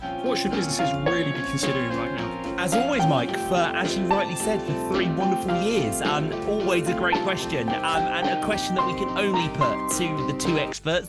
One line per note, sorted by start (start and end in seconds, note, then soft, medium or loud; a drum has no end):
0.00 0.20 A#1 medium
0.00 0.24 F3 medium
0.00 0.24 C4 medium
0.00 0.25 C4 medium
0.00 0.24 C#4 medium
0.00 0.52 C#4 medium
0.00 0.22 F4 medium
0.00 0.48 G5 loud
0.23 0.48 G#1 medium
0.23 0.50 C4 soft
0.23 0.51 C#4 medium
0.23 0.51 F4 medium
0.23 closed hi-hat medium
0.23 tambourine soft
0.50 0.75 A#1 loud
0.50 0.79 A#2 medium
0.50 0.80 F3 medium
0.50 0.80 C4 medium
0.50 0.79 C#4 loud
0.50 0.77 F4 medium
0.50 snare loud
0.50 closed hi-hat medium
0.50 tambourine medium
0.79 1.03 A#1 loud
0.79 1.06 C4 soft
0.79 1.06 C#4 soft
0.79 1.07 F4 medium
0.79 1.08 F5 loud
0.79 closed hi-hat medium
0.79 tambourine medium
1.06 1.30 A#1 loud
1.06 1.35 A#2 medium
1.06 1.35 F3 medium
1.06 1.35 C4 medium
1.06 1.34 C#4 medium
1.06 1.33 F4 medium
1.06 1.59 C#5 loud
1.06 kick loud
1.06 closed hi-hat medium
1.34 1.58 A#1 medium
1.34 2.18 F3 medium
1.34 1.62 C4 soft
1.34 1.62 C#4 medium
1.34 1.62 F4 medium
1.34 kick loud
1.34 snare soft
1.34 closed hi-hat medium
1.34 tambourine medium
1.62 1.86 A#1 loud
1.62 1.90 A#2 medium
1.62 1.90 F3 medium
1.62 1.91 C4 medium
1.62 1.90 C#4 medium
1.62 1.89 F4 medium
1.62 1.92 C#5 loud
1.62 snare loud
1.62 closed hi-hat loud
1.62 tambourine medium
1.90 2.13 G#1 medium
1.90 2.16 C4 soft
1.90 2.17 C#4 medium
1.90 2.18 F4 medium
1.90 2.19 C5 loud
1.90 closed hi-hat medium
1.90 tambourine medium
2.17 2.41 A#1 loud
2.17 2.45 F3 medium
2.17 2.46 C4 medium
2.17 2.45 C#4 medium
2.17 2.43 F4 medium
2.17 2.59 A#4 medium
2.17 kick loud
2.17 closed hi-hat loud
2.21 tambourine medium
2.45 2.68 G#1 loud
2.45 2.72 C4 soft
2.45 2.73 C#4 medium
2.45 2.73 F4 medium
2.45 closed hi-hat medium
2.45 tambourine soft
2.72 2.97 A#1 medium
2.72 3.01 A#2 medium
2.72 3.01 F3 medium
2.72 3.01 C4 medium
2.72 3.00 C#4 medium
2.72 2.98 F4 medium
2.72 2.99 F5 loud
2.72 snare loud
2.72 closed hi-hat medium
2.72 tambourine loud
2.99 3.25 A#1 loud
2.99 3.14 A#3 medium
2.99 3.28 C4 soft
2.99 3.29 C#4 medium
2.99 3.28 F4 medium
2.99 3.79 G5 loud
2.99 closed hi-hat medium
2.99 tambourine medium
3.14 3.34 C4 medium
3.28 3.52 F1 loud
3.28 3.56 F2 medium
3.28 3.56 C3 medium
3.28 5.48 F3 medium
3.28 3.57 G3 medium
3.28 3.57 A3 medium
3.28 3.56 C4 medium
3.28 3.55 F4 medium
3.28 4.11 G4 medium
3.28 kick loud
3.28 closed hi-hat loud
3.28 tambourine soft
3.56 3.79 F1 medium
3.56 3.83 G3 soft
3.56 3.84 A3 medium
3.56 3.84 C4 medium
3.56 3.84 F4 medium
3.56 kick loud
3.56 closed hi-hat medium
3.56 tambourine medium
3.84 4.07 F1 loud
3.84 4.12 F2 medium
3.84 4.12 C3 medium
3.84 4.12 G3 medium
3.84 4.12 A3 medium
3.84 4.11 C4 medium
3.84 4.09 F4 medium
3.84 snare loud
3.84 closed hi-hat loud
3.84 tambourine medium
4.11 4.34 G1 medium
4.11 4.38 G3 soft
4.11 4.39 A3 medium
4.11 4.39 C4 medium
4.11 4.39 F4 medium
4.11 4.94 G4 medium
4.11 4.90 A5 loud
4.11 kick medium
4.11 closed hi-hat medium
4.11 tambourine medium
4.40 4.62 F1 loud
4.40 4.67 G3 medium
4.40 4.67 A3 medium
4.40 4.66 C4 medium
4.40 4.64 F4 medium
4.40 kick medium
4.40 closed hi-hat loud
4.40 tambourine medium
4.66 4.89 F1 medium
4.66 4.93 G3 soft
4.66 4.93 A3 soft
4.66 4.94 C4 medium
4.66 4.94 F4 medium
4.66 closed hi-hat medium
4.66 tambourine soft
4.94 5.18 F1 loud
4.94 5.22 F2 medium
4.94 5.22 C3 medium
4.94 5.22 G3 medium
4.94 5.22 A3 loud
4.94 5.20 C4 loud
4.94 5.19 F4 loud
4.94 5.50 G4 medium
4.94 snare loud
4.94 closed hi-hat medium
4.94 tambourine medium
5.20 5.45 F1 loud
5.20 5.48 G3 soft
5.20 5.48 A3 medium
5.20 5.49 C4 medium
5.20 5.49 F4 medium
5.20 5.50 G5 loud
5.20 closed hi-hat medium
5.20 tambourine medium
5.48 5.72 F1 loud
5.48 5.77 F2 medium
5.48 5.77 C3 medium
5.48 7.70 F3 medium
5.48 5.76 G3 medium
5.48 5.76 A3 medium
5.48 5.75 C4 medium
5.48 5.74 F4 medium
5.48 6.33 G4 medium
5.48 6.00 F5 loud
5.48 kick loud
5.48 closed hi-hat loud
5.48 tambourine soft
5.75 6.00 F1 loud
5.75 6.04 G3 medium
5.75 6.04 A3 soft
5.75 6.04 C4 medium
5.75 6.04 F4 medium
5.75 kick medium
5.75 snare soft
5.75 closed hi-hat medium
5.75 tambourine medium
6.04 6.27 F1 loud
6.04 6.32 F2 medium
6.04 6.32 C3 medium
6.04 6.32 G3 medium
6.04 6.31 A3 medium
6.04 6.31 C4 medium
6.04 6.29 F4 medium
6.04 snare loud
6.04 closed hi-hat medium
6.04 tambourine medium
6.30 6.60 G1 medium
6.30 6.57 G3 soft
6.30 6.59 A3 medium
6.30 6.59 C4 medium
6.30 6.59 F4 medium
6.30 7.14 G4 medium
6.30 closed hi-hat medium
6.30 tambourine medium
6.58 6.83 F1 loud
6.58 6.87 G3 medium
6.58 6.87 A3 medium
6.58 6.86 C4 medium
6.58 6.85 F4 medium
6.58 kick medium
6.58 closed hi-hat loud
6.58 tambourine medium
6.86 7.10 F1 medium
6.86 7.13 G3 soft
6.86 7.14 A3 soft
6.86 7.14 C4 medium
6.86 7.14 F4 medium
6.86 7.13 F5 medium
6.86 kick medium
6.86 closed hi-hat medium
6.86 tambourine soft
7.12 7.37 F1 medium
7.12 7.42 F2 medium
7.12 7.42 C3 medium
7.12 7.42 G3 medium
7.12 7.42 A3 medium
7.12 7.41 C4 medium
7.12 7.39 F4 medium
7.12 7.71 A5 medium
7.12 snare loud
7.12 closed hi-hat medium
7.12 tambourine medium
7.29 7.70 G4 medium
7.40 7.65 F1 medium
7.40 7.69 G3 soft
7.40 7.69 A3 medium
7.40 7.68 C4 medium
7.40 7.69 F4 medium
7.40 open hi-hat medium
7.40 tambourine medium
7.68 7.92 C2 loud
7.68 7.97 C3 medium
7.68 7.97 D#3 medium
7.68 7.98 C4 medium
7.68 7.97 D#4 medium
7.68 7.95 G4 medium
7.68 7.94 G5 medium
7.68 kick loud
7.68 closed hi-hat loud
7.95 8.20 C2 medium
7.95 8.25 D#4 soft
7.95 8.25 G4 medium
7.95 8.21 G5 medium
7.95 kick loud
7.95 snare soft
7.95 closed hi-hat medium
7.95 tambourine medium
7.99 8.24 C4 soft
8.22 8.48 C2 loud
8.22 8.53 C3 medium
8.22 8.53 D#3 medium
8.22 8.53 C4 medium
8.22 8.53 D#4 medium
8.22 8.51 G4 medium
8.22 8.81 G5 medium
8.22 snare loud
8.22 closed hi-hat medium
8.22 tambourine medium
8.52 8.75 A#1 loud
8.52 8.78 C4 soft
8.52 8.80 D#4 soft
8.52 8.80 G4 medium
8.52 kick loud
8.52 closed hi-hat medium
8.52 tambourine soft
8.79 9.03 C2 loud
8.79 9.07 D#3 medium
8.79 9.08 C4 medium
8.79 9.06 D#4 medium
8.79 9.05 G4 medium
8.79 9.31 C6 loud
8.79 kick medium
8.79 closed hi-hat loud
8.79 tambourine medium
9.06 9.36 A#1 loud
9.06 9.35 C4 soft
9.06 9.36 D#4 medium
9.06 9.35 G4 medium
9.06 closed hi-hat medium
9.06 tambourine soft
9.34 9.59 C2 loud
9.34 9.63 C3 medium
9.34 9.63 D#3 medium
9.34 9.64 C4 medium
9.34 9.63 D#4 medium
9.34 9.62 G4 medium
9.34 9.40 A#5 loud
9.34 snare loud
9.34 closed hi-hat medium
9.34 tambourine loud
9.61 9.86 C2 loud
9.61 9.91 D#4 medium
9.61 9.91 G4 medium
9.61 10.69 C6 loud
9.61 closed hi-hat medium
9.61 tambourine medium
9.66 9.91 C4 soft
9.91 10.14 C2 loud
9.91 10.19 C3 medium
9.91 10.19 D#3 medium
9.91 10.19 C4 medium
9.91 10.19 D#4 medium
9.91 10.17 G4 medium
9.91 kick loud
9.91 closed hi-hat loud
10.18 10.41 C2 loud
10.18 10.45 C4 soft
10.18 10.46 D#4 medium
10.18 10.46 G4 medium
10.18 kick loud
10.18 closed hi-hat medium
10.18 tambourine medium
10.45 10.69 C2 loud
10.45 10.73 C3 medium
10.45 10.73 D#3 medium
10.45 10.73 C4 medium
10.45 10.73 D#4 medium
10.45 10.71 G4 medium
10.45 snare loud
10.45 closed hi-hat loud
10.45 tambourine medium